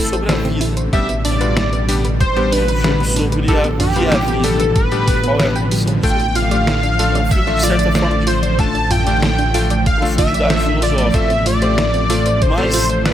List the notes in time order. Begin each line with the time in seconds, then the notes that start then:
Already playing: A1 C3 D3 A3 E4 A4
0.13 C5, closed hi-hat, tambourine
0.29 A3 C4 E4 C5, snare, closed hi-hat, tambourine
0.45 C4, closed hi-hat
0.61 E4, open hi-hat, tambourine
0.77 C5, closed hi-hat, tambourine
0.93 A1 B2 G3 B3 D4 G4 E5, kick, closed hi-hat, tambourine
1.09 B3, closed hi-hat, tambourine
1.25 D4 D5, open hi-hat, tambourine
1.41 G3 B3 D4 F4 B4, closed hi-hat, tambourine
1.57 G3, snare, closed hi-hat, tambourine
1.73 B3, closed hi-hat, tambourine
1.89 G3 B3 D4 G4, open hi-hat, tambourine
2.05 B4, closed hi-hat, tambourine
2.20 G3 C5, kick, closed hi-hat, tambourine
2.36 G3 B3 D4 G4, closed hi-hat
2.52 D4 B4, open hi-hat, tambourine
2.68 B4, closed hi-hat, tambourine
2.84 G3 B3 D4 B4, snare, closed hi-hat, tambourine
3.00 B3, closed hi-hat
3.16 D4, open hi-hat, tambourine
3.32 B4, closed hi-hat, tambourine
3.48 F3 G3 B3 D4 G4 A4, kick, closed hi-hat, tambourine
3.64 B3, closed hi-hat, tambourine
3.80 D4 G4, open hi-hat, mid tom, tambourine
3.96 G3 B3 D4 F4 B4, closed hi-hat, tambourine
4.12 G3, snare, closed hi-hat, tambourine
4.28 B3, closed hi-hat, tambourine
4.44 G3 B3 D4 G4 A4, open hi-hat, tambourine
4.60 B4, closed hi-hat, tambourine
4.76 G3 B4, kick, closed hi-hat, tambourine
4.92 G3 B3 D4 G4, closed hi-hat, tambourine
5.08 G4, kick, open hi-hat, tambourine
5.24 B3, closed hi-hat, tambourine
5.40 G3 B3 D4 B4, snare, closed hi-hat, tambourine
5.56 G5, closed hi-hat, tambourine
5.71 G3, open hi-hat, tambourine
5.88 G3, closed hi-hat, tambourine
6.03 A1 A3 D4 F4 A4 G5, kick, closed hi-hat, tambourine
6.20 D4, closed hi-hat, tambourine
6.35 F4 F5, open hi-hat, tambourine
6.51 A3 D4 F4 G4 D5, closed hi-hat, tambourine
6.67 A3, snare, closed hi-hat, tambourine
6.83 D4, closed hi-hat, tambourine
6.99 A3 D4 F4 A4, open hi-hat, tambourine
7.15 D5, closed hi-hat, tambourine
7.31 A3 E5, kick, closed hi-hat, tambourine
7.47 A3 D4 F4 A4, closed hi-hat
7.63 F4 D5, open hi-hat, tambourine
7.79 D5, closed hi-hat, tambourine
7.95 A3 D4 F4 C5, snare, closed hi-hat, tambourine
8.11 D4, closed hi-hat
8.27 F4 C5, open hi-hat, tambourine
8.43 D5, closed hi-hat, tambourine
8.59 A3 D4 F4 A4 A5, kick, closed hi-hat, tambourine
8.75 D4, closed hi-hat, tambourine
8.91 F4 G5, open hi-hat, mid tom, tambourine
9.06 A3 D4 F4 G4 D5, closed hi-hat, tambourine
9.22 A3, snare, closed hi-hat, tambourine
9.38 D4, closed hi-hat, tambourine
9.54 A3 D4 F4 A4, open hi-hat, tambourine
9.70 D5, closed hi-hat, tambourine
9.86 A3 F5, kick, closed hi-hat, tambourine
10.02 A3 D4 F4 A4, closed hi-hat
10.18 F4 E5, kick, open hi-hat, tambourine
10.34 D5, closed hi-hat, tambourine
10.50 A3 D4 F4 C5, snare, closed hi-hat, tambourine
10.66 D4, closed hi-hat
10.82 F4 D5, open hi-hat, tambourine
10.98 D5, closed hi-hat, tambourine
11.14 A1 C3 A3 C4 F4 A4 E5, kick, closed hi-hat, tambourine
11.30 C4, closed hi-hat, tambourine
11.46 F4 D5, open hi-hat, tambourine
11.62 A3 C4 F4 G4 C5, closed hi-hat, tambourine
11.78 A3, snare, closed hi-hat, tambourine
11.94 C4, closed hi-hat, tambourine
12.10 A3 C4 F4 A4, open hi-hat, tambourine
12.26 C5, closed hi-hat, tambourine
12.42 A3 C5, kick, closed hi-hat, tambourine
12.58 A3 C4 F4 A4, closed hi-hat
12.74 F4, open hi-hat, tambourine
12.90 C5, closed hi-hat, tambourine
13.06 A3 C4 F4 B4 D5, snare, closed hi-hat, tambourine